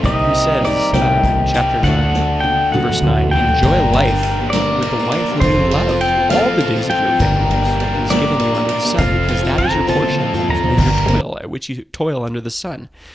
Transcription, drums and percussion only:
0.04 kick loud
0.04 closed hi-hat medium
0.34 closed hi-hat medium
0.64 closed hi-hat medium
0.94 snare loud
0.94 closed hi-hat loud
1.24 kick medium
1.24 closed hi-hat medium
1.54 closed hi-hat medium
1.83 kick loud
1.83 snare medium
2.14 snare medium
2.43 high tom medium
2.74 mid tom medium
2.89 mid tom medium
3.03 mid tom medium
3.18 floor tom medium
3.33 floor tom loud
3.49 floor tom medium
3.63 kick loud
3.63 ride loud
3.63 tambourine medium
3.93 ride medium
3.93 tambourine soft
4.08 tambourine medium
4.23 ride medium
4.53 snare loud
4.53 ride loud
4.53 tambourine medium
4.82 ride medium
4.99 tambourine medium
5.12 ride medium
5.41 kick loud
5.41 ride loud
5.41 tambourine loud
5.71 ride medium
5.71 tambourine soft
5.89 tambourine medium
6.01 ride medium
6.30 snare loud
6.30 ride loud
6.30 tambourine loud
6.60 ride medium
6.76 tambourine medium
6.90 ride medium
7.19 kick loud
7.19 ride loud
7.19 tambourine medium
7.50 ride medium
7.50 tambourine soft
7.65 tambourine medium
7.80 ride medium
8.10 snare loud
8.10 ride medium
8.10 tambourine loud
8.40 ride medium
8.55 tambourine medium
8.69 ride medium
8.98 kick loud
8.98 ride medium
8.98 tambourine loud
9.15 tambourine soft
9.28 ride medium
9.28 tambourine soft
9.45 tambourine medium
9.58 kick medium
9.58 ride medium
9.58 tambourine soft
9.88 high tom medium
9.88 tambourine loud
10.03 high tom medium
10.03 tambourine soft
10.34 mid tom medium
10.34 tambourine medium
10.48 floor tom medium
10.64 floor tom medium
10.78 kick loud
10.78 crash loud
10.78 tambourine loud
11.08 ride medium
11.08 tambourine soft

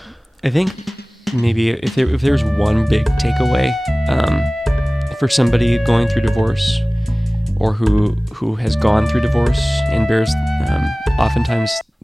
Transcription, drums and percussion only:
0.67 snare soft
0.87 snare soft
1.27 snare medium
1.46 mid tom medium
1.87 snare medium
2.06 floor tom medium
2.25 closed hi-hat medium
2.46 closed hi-hat soft
2.66 closed hi-hat medium
2.87 closed hi-hat soft
3.06 kick medium
3.06 cross-stick loud
3.06 closed hi-hat medium
3.26 closed hi-hat soft
3.46 closed hi-hat medium
3.85 closed hi-hat medium
4.06 closed hi-hat soft
4.27 closed hi-hat medium
4.46 closed hi-hat soft
4.66 kick loud
4.66 cross-stick medium
4.66 closed hi-hat medium
4.86 closed hi-hat soft
5.07 closed hi-hat medium
5.47 closed hi-hat medium
5.67 closed hi-hat soft
5.87 closed hi-hat medium
6.07 closed hi-hat soft
6.27 kick loud
6.27 cross-stick loud
6.27 closed hi-hat medium
6.47 closed hi-hat soft
6.67 closed hi-hat medium
7.06 closed hi-hat medium
7.26 closed hi-hat medium
7.46 closed hi-hat medium
7.66 closed hi-hat soft
7.86 kick loud
7.86 cross-stick loud
7.86 closed hi-hat medium
8.06 closed hi-hat soft
8.27 closed hi-hat medium
8.67 closed hi-hat medium
8.87 closed hi-hat soft
9.06 closed hi-hat medium
9.26 closed hi-hat soft
9.46 kick loud
9.46 cross-stick loud
9.46 closed hi-hat medium
9.67 closed hi-hat soft
9.86 closed hi-hat medium
10.26 closed hi-hat medium
10.47 closed hi-hat medium
10.66 closed hi-hat medium
10.87 closed hi-hat soft
11.06 kick loud
11.06 cross-stick loud
11.06 closed hi-hat medium
11.26 closed hi-hat soft
11.47 closed hi-hat medium

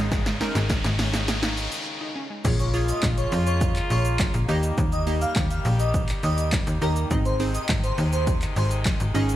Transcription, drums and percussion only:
0.12 kick loud
0.12 snare medium
0.12 closed hi-hat medium
0.12 shaker medium
0.26 snare loud
0.26 closed hi-hat medium
0.26 shaker medium
0.41 snare loud
0.41 open hi-hat medium
0.41 shaker soft
0.55 snare loud
0.55 closed hi-hat medium
0.55 shaker medium
0.70 kick loud
0.70 snare loud
0.70 closed hi-hat medium
0.70 shaker medium
0.84 snare loud
0.84 closed hi-hat medium
0.84 shaker medium
0.99 snare loud
0.99 open hi-hat medium
0.99 shaker medium
1.14 snare loud
1.14 closed hi-hat medium
1.14 shaker medium
1.28 snare loud
1.28 closed hi-hat medium
1.28 shaker medium
1.43 snare loud
1.43 closed hi-hat medium
1.43 shaker medium
1.57 open hi-hat medium
1.57 shaker medium
1.72 closed hi-hat medium
1.72 shaker medium
2.45 kick loud
2.45 closed hi-hat medium
2.45 crash loud
2.45 shaker medium
2.59 closed hi-hat medium
2.59 shaker medium
2.74 open hi-hat medium
2.74 shaker medium
2.89 closed hi-hat medium
2.89 shaker medium
3.03 kick loud
3.03 snare loud
3.03 clap loud
3.03 closed hi-hat medium
3.03 shaker medium
3.18 closed hi-hat medium
3.18 shaker medium
3.32 open hi-hat medium
3.32 shaker medium
3.47 closed hi-hat medium
3.47 shaker medium
3.61 kick loud
3.61 closed hi-hat medium
3.61 shaker medium
3.76 clap medium
3.76 closed hi-hat medium
3.76 shaker medium
3.90 open hi-hat medium
3.90 shaker medium
4.05 closed hi-hat medium
4.05 shaker medium
4.19 kick loud
4.19 snare medium
4.19 clap loud
4.19 closed hi-hat medium
4.19 shaker medium
4.34 closed hi-hat medium
4.34 shaker medium
4.49 open hi-hat medium
4.49 shaker medium
4.63 closed hi-hat medium
4.63 shaker medium
4.78 kick loud
4.78 closed hi-hat medium
4.78 shaker medium
4.92 closed hi-hat medium
4.92 shaker medium
5.07 open hi-hat medium
5.07 shaker medium
5.21 closed hi-hat medium
5.21 shaker medium
5.36 kick loud
5.36 snare medium
5.36 clap loud
5.36 closed hi-hat medium
5.36 shaker medium
5.51 closed hi-hat medium
5.51 shaker medium
5.65 open hi-hat medium
5.65 shaker medium
5.80 closed hi-hat medium
5.80 shaker medium
5.94 kick loud
5.94 closed hi-hat medium
5.94 shaker medium
6.09 clap medium
6.09 closed hi-hat medium
6.09 shaker medium
6.23 open hi-hat medium
6.23 shaker medium
6.38 closed hi-hat medium
6.38 shaker medium
6.52 kick loud
6.52 snare loud
6.52 clap loud
6.52 closed hi-hat medium
6.52 shaker medium
6.67 closed hi-hat medium
6.67 shaker medium
6.82 open hi-hat medium
6.82 shaker medium
6.96 closed hi-hat medium
6.96 shaker medium
7.11 kick loud
7.11 closed hi-hat medium
7.11 shaker medium
7.25 closed hi-hat medium
7.25 shaker medium
7.40 open hi-hat medium
7.40 shaker medium
7.55 closed hi-hat medium
7.55 shaker medium
7.69 kick loud
7.69 snare medium
7.69 clap loud
7.69 closed hi-hat medium
7.69 shaker medium
7.84 closed hi-hat medium
7.84 shaker medium
7.98 open hi-hat medium
7.98 shaker medium
8.13 closed hi-hat medium
8.13 shaker medium
8.27 kick loud
8.27 closed hi-hat medium
8.27 shaker medium
8.42 clap medium
8.42 closed hi-hat medium
8.42 shaker medium
8.56 open hi-hat medium
8.56 shaker medium
8.71 closed hi-hat medium
8.71 shaker medium
8.85 kick loud
8.85 snare medium
8.85 clap loud
8.85 closed hi-hat medium
8.85 shaker medium
9.00 closed hi-hat medium
9.00 shaker medium
9.15 open hi-hat medium
9.15 shaker medium
9.29 closed hi-hat medium
9.29 shaker medium

